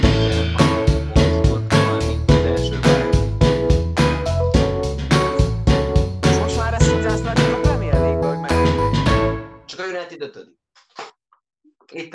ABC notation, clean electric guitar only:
X:1
M:4/4
L:1/16
Q:1/4=106
K:A
V:1 name="Clean electric guitar"
z4 [CEAc] z6 z [CEAc] z3 | z4 [B,EGB] z6 z [B,EGB] z3 | z4 [CFAc] z6 z [CFAc] z3 | z4 [B,EAB] z6 z [B,EGB] z3 |
[CEAc]2 z12 z2 |]